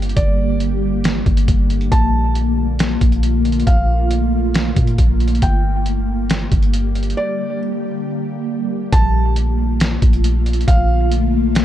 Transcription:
Already playing: G1 D3 G3 A#3 G4
0.02 closed hi-hat
0.09 closed hi-hat
0.16 G1 D5, kick, closed hi-hat
0.60 closed hi-hat
1.04 snare, closed hi-hat
1.26 G1, kick, closed hi-hat
1.37 closed hi-hat
1.48 G1, kick, closed hi-hat
1.70 closed hi-hat
1.81 closed hi-hat
1.92 A#1 A3 F4 A5, kick, closed hi-hat
2.35 closed hi-hat
2.79 snare, closed hi-hat
3.01 A#1, kick, closed hi-hat
3.12 closed hi-hat
3.23 closed hi-hat
3.45 closed hi-hat
3.52 closed hi-hat
3.60 closed hi-hat
3.67 A#1 F5, kick, closed hi-hat
4.11 closed hi-hat
4.54 snare, closed hi-hat
4.76 A#2, kick, closed hi-hat
4.87 closed hi-hat
4.98 A#1, kick, closed hi-hat
5.20 closed hi-hat
5.28 closed hi-hat
5.35 closed hi-hat
5.42 G1 D3 G3 G4 G5, kick, closed hi-hat
5.86 closed hi-hat
6.30 snare, closed hi-hat
6.52 G1, kick, closed hi-hat
6.63 closed hi-hat
6.74 closed hi-hat
6.95 closed hi-hat
7.03 closed hi-hat
7.10 closed hi-hat
7.17 D5
8.92 A#1 D3 A3 A#3 F4 A5, kick, closed hi-hat
9.36 closed hi-hat
9.80 snare, closed hi-hat
10.02 A#1, kick, closed hi-hat
10.13 closed hi-hat
10.24 closed hi-hat
10.46 closed hi-hat
10.53 closed hi-hat
10.61 closed hi-hat
10.68 A#1 F5, kick, closed hi-hat
11.12 closed hi-hat
11.55 snare, closed hi-hat

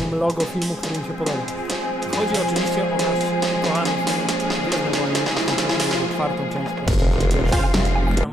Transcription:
Already playing: F3 G#3 C4 F4 G#4, riser
0.25 G#5
0.30 closed hi-hat
0.40 snare, closed hi-hat
0.57 C5
0.62 open hi-hat
0.83 snare, closed hi-hat
0.94 closed hi-hat
1.26 snare, closed hi-hat
1.48 closed hi-hat
1.70 snare, closed hi-hat
2.02 closed hi-hat
2.13 snare, closed hi-hat
2.34 open hi-hat
2.56 snare, closed hi-hat
2.67 closed hi-hat
2.99 snare, closed hi-hat
3.21 closed hi-hat
3.42 A#3, snare, closed hi-hat
3.64 snare
3.75 closed hi-hat
3.85 snare, closed hi-hat
4.07 snare, open hi-hat
4.29 snare, closed hi-hat
4.40 closed hi-hat
4.50 snare
4.72 snare, closed hi-hat
4.93 snare, closed hi-hat
5.15 snare, closed hi-hat
5.26 snare
5.37 snare
5.48 snare, closed hi-hat
5.58 snare, closed hi-hat
5.69 snare
5.80 snare, open hi-hat
5.91 snare
6.56 high tom
6.66 mid tom
6.77 mid tom
6.88 F1 C3 F3 G#3 F4, kick, closed hi-hat, crash, impact
7.20 closed hi-hat
7.31 E1, closed hi-hat
7.52 F4 C5 F5, kick, open hi-hat, low woodblock
7.64 low woodblock
7.74 F1, snare, closed hi-hat
7.85 closed hi-hat
7.96 low woodblock
8.07 low woodblock
8.17 F1, closed hi-hat

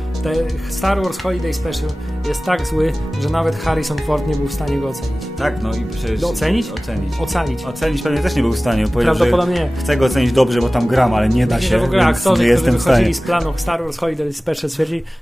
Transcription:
Already playing: B1 D#3 F#3 B3 D#4 F#4 A#4
0.14 F#3 B3 D#4 A#4, shaker
0.34 F#1, closed hi-hat, shaker
0.49 kick, closed hi-hat, shaker
0.68 F#3 B3 D#4 A#4, closed hi-hat
0.84 B1, shaker
1.04 closed hi-hat, shaker
1.19 B1, finger snap, kick, closed hi-hat, shaker
1.38 F#3 B3 D#4 A#4, closed hi-hat
1.55 shaker
1.72 B1 F#3 B3 D#4 G#4, closed hi-hat, shaker
1.89 kick, closed hi-hat, shaker
2.07 F#3 B3 D#4 A#4, closed hi-hat
2.24 F#1 A#4, shaker
2.44 closed hi-hat, shaker
2.58 G#1 G#3 A#4, kick, closed hi-hat, shaker
2.79 high conga
2.92 F#3 B3 D#4 G#4, shaker
3.13 G#2 B4, closed hi-hat, shaker
3.28 kick, closed hi-hat, shaker
3.46 F#3 B3 D#4 G#4, closed hi-hat
3.63 G#1 B4, high conga, shaker
3.83 closed hi-hat, shaker
3.98 G#1 G#4, finger snap, kick, closed hi-hat, shaker
4.17 F#3 B3 D#4 G#4, closed hi-hat
4.33 shaker
4.52 G#1, closed hi-hat, high conga, shaker
4.67 F#3 B3 D#4 A#4, kick, closed hi-hat, shaker
5.03 B1 B3 A#5, shaker
5.21 F#3 B3 D#4 A#4, closed hi-hat, shaker
5.38 B1 F#4, kick, closed hi-hat, shaker
5.57 high conga
5.70 F#3 B3 D#4 A#4, shaker
5.92 F#1, closed hi-hat, shaker
6.07 kick, closed hi-hat, shaker
6.25 F#3 B3 D#4 A#4, closed hi-hat
6.41 B1, high conga, shaker
6.62 closed hi-hat, shaker
6.77 B1, finger snap, kick, closed hi-hat, shaker
6.95 F#3 B3 D#4 A#4, closed hi-hat, low conga
7.12 A#4, shaker
7.31 B1 A#4, closed hi-hat, high conga, shaker
7.45 F#3 B3 D#4 A#4, kick, closed hi-hat, shaker
7.81 F#1 B4, shaker
8.01 E3 B3 C#4 G#4, closed hi-hat, shaker
8.16 C#2 C#3 E3 G#3 G#4, kick, closed hi-hat, shaker
8.36 high conga
8.50 E3 B3 C#4 G#4, shaker
8.72 G#1, closed hi-hat, shaker
8.86 kick, closed hi-hat, shaker
9.06 E3 B3 C#4 G#4, closed hi-hat
9.21 C#2 F#4, high conga, shaker
9.41 closed hi-hat, shaker
9.56 C#2 E4, finger snap, kick, closed hi-hat, shaker
9.76 E3 B3 C#4 G#4, closed hi-hat
9.91 shaker
10.11 C#2 F#4, closed hi-hat, high conga, shaker
10.25 F#3 B3 D#4 A#4, kick, closed hi-hat, shaker
10.61 B1 D#3 F#4 G#4 A#4, shaker
10.80 F#3 B3 D#4 A#4, closed hi-hat, shaker
10.96 B1 F#4, kick, closed hi-hat, shaker
11.16 high conga
11.30 F#3 B3 D#4 A#4, shaker
11.50 F#1, closed hi-hat, shaker
11.65 A#4, kick, closed hi-hat, shaker
11.85 F#3 B3 D#4 A#4, closed hi-hat
12.01 B1, high conga, shaker
12.21 closed hi-hat, shaker
12.35 B1, finger snap, kick, closed hi-hat, shaker
12.54 F#3 B3 D#4 A#4, closed hi-hat, low conga
12.71 shaker
12.89 F#1 F#3 B3 D#4 G#4, closed hi-hat, high conga, shaker
13.05 kick, closed hi-hat, shaker
13.25 F#3 B3 D#4 A#4
13.40 F#1, shaker
13.60 closed hi-hat, shaker

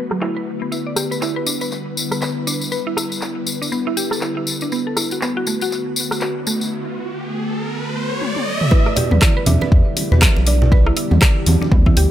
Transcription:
Already playing: D3 A3 B3 F#4 B4
0.11 F#3, cross-stick
0.21 E4, clap
0.37 B4
0.62 B3
0.71 G3 E4, tambourine
0.87 D5
0.96 G4, cross-stick, tambourine
1.11 B4, tambourine
1.21 E4, clap, tambourine
1.36 B4
1.46 D4, tambourine
1.61 B4, tambourine
1.72 clap, tambourine
1.97 tambourine
2.11 B4, cross-stick, tambourine
2.21 B4, clap, tambourine
2.47 D4, tambourine
2.61 tambourine
2.72 B4, tambourine
2.87 E4
2.97 E4, cross-stick, tambourine
3.12 tambourine
3.21 clap, tambourine
3.47 tambourine
3.62 D4, tambourine
3.72 B3, tambourine
3.86 E4, clap
3.97 G4, tambourine
4.11 A4, cross-stick, tambourine
4.21 E4, clap, tambourine
4.37 E4
4.47 tambourine
4.61 D4, tambourine
4.72 D3 A3 B3 F#4, tambourine, riser
4.87 A4
4.97 E4, cross-stick, tambourine
5.11 F#4, tambourine
5.21 B3, clap, tambourine
5.37 F#4
5.47 A3, tambourine
5.61 F#4, tambourine
5.71 clap, tambourine
5.96 tambourine
6.11 F#4, cross-stick, tambourine
6.21 F#4, clap, tambourine
6.47 A3, tambourine
6.61 tambourine
6.71 A4
8.22 high tom
8.36 high tom
8.61 mid tom
8.71 D3 G3 B3 E4 G4 B4, kick, muted conga
8.86 D5, cross-stick
8.96 G4 D5, open hi-hat, low conga
9.11 E2 B4, mid tom, high conga
9.22 E4, kick, cross-stick, clap, muted conga
9.37 B4
9.46 E2 D4 E5, open hi-hat, high conga, low conga
9.61 B4, muted conga, high conga
9.72 E2, kick
9.97 open hi-hat, muted conga
10.12 E2 B4, low conga
10.22 B4, kick, cross-stick, clap, mid tom
10.36 B1, muted conga
10.47 D4 D5, open hi-hat
10.62 low conga
10.72 B4, kick, muted conga
10.87 E4, cross-stick
10.97 E4, open hi-hat
11.11 E2, mid tom, high conga
11.22 kick, cross-stick, clap, muted conga
11.46 E2, open hi-hat, high conga
11.61 D4, muted conga, high conga
11.71 D2 B3, kick, mid tom
11.86 E4, kick, high conga
11.97 D2 G4, open hi-hat, muted conga

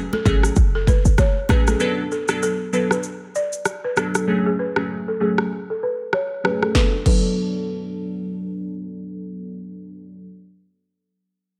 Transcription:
Already playing: downlifter
0.13 A4, high conga
0.25 G#1 F#3 A3 C#4 G#4, kick, high conga, shaker
0.43 cross-stick, shaker
0.56 F#1, kick, shaker
0.75 A4
0.87 B4, kick, high conga, shaker
1.05 F#1, shaker
1.18 C#5, kick, cross-stick, high conga, low conga, shaker
1.49 A1 F#3 A3 C#4 G#4 B4, cross-stick, high conga, low conga, shaker
1.67 A4, cross-stick, high conga, shaker
1.80 F#3 B3 D4 A4 B4, shaker
2.11 A4, shaker
2.28 F#3 B3 D4 A4, cross-stick, shaker
2.43 A4, shaker
2.73 F#3 B3 D4 A4 B4, shaker
2.91 B4, cross-stick, shaker
3.03 shaker
3.35 D5, shaker
3.53 shaker
3.65 cross-stick, shaker
3.84 B4
3.96 F#3 B3 D4 A4, cross-stick, shaker
4.15 cross-stick, shaker
4.27 F#3 A3 C#4 G#4
4.46 G#4
4.59 B4
4.76 F#3 A3 C#4 G#4, cross-stick
5.08 A4
5.20 F#3 A3 C#4 G#4
5.38 cross-stick
5.70 A4
5.83 B4
6.13 C#5, cross-stick
6.44 F#3 A3 C#4 G#4 B4, cross-stick
6.63 A4, cross-stick
6.74 F#3 B3 D4 A4 B4, kick, snare
7.05 F#3 B3 D4 A4 B4, kick, crash

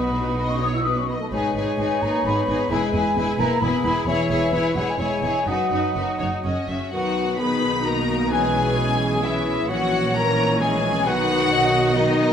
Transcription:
Already playing: B1 B2 B3 D#4 F#4 B4 D#5 B5
0.38 D#5
0.49 C#4 C#6
0.60 D#4 C#5 D#6
0.72 E4 E6
0.84 D#4 B4 D#6
0.96 C#4 C#6
1.08 B3 D#5 B5
1.19 A3 A5
1.31 G#1 G#2 G#3 D#4 G#4 B4 C#5 G#5
1.55 G#1 G#2 D#4 G#4 B4
1.78 G#1 G#2 D#4 G#4 B4
2.01 G#1 G#2 A#3 D#4 G#4 B4 A#5
2.24 G#1 G#2 B3 D#4 G#4 B4 B5
2.48 G#1 G#2 D#4 G#4 B4
2.70 E1 E2 G#3 E4 G#4 B4 G#5
2.93 E1 E2 E4 G#4 B4
3.16 E1 E2 E4 G#4 B4
3.38 E1 E2 A#3 E4 G#4 B4 A#5
3.61 E1 E2 B3 E4 G#4 B4 B5
3.84 E1 E2 E4 G#4 B4
4.07 E1 E2 E3 E4 G#4 C#5 E5
4.29 E1 E2 E4 G#4 C#5
4.52 E1 E2 E4 G#4 B4 C#5
4.75 E1 E2 F#3 E4 G#4 C#5 F#5
4.87 G#3 G#5
4.98 E1 E2 G#3 E4 G#4 C#5 G#5
5.22 E1 E2 E4 G#4 C#5
5.46 F#1 F#2 F#3 D#4 F#4 B4 D#5 F#5
5.71 F#1 F#2 D#4 F#4 B4
5.95 F#1 F#2 D#4 F#4 B4
6.19 F#1 F#2 D#4 F#4 C#5
6.44 F#1 F#2 C#4 F#4 D#5
6.68 F#1 F#2 C#4 F#4 E5
6.91 B1 B2 D#3 F#3 D#4 F#4 B4 F#5
7.38 D#3 B3 D#4 G#4 B4 B5
7.84 A#3 F#4 A#4 A#5
8.31 E3 G#3 C#4 G#4 B4 G#5
8.77 G#4
9.23 E3 C#4 E4 E5
9.69 A#1 A#2 E3 F#3 C#4 F#4 C#5 F#5
10.14 E3 A#3 C#4 A#4 A#5
10.60 G#3 G#4 G#5
11.06 B1 B2 D#3 F#3 D#4 F#4 B4 F#5
11.53 D#5
11.96 D#3 D#4 F#4 D#5

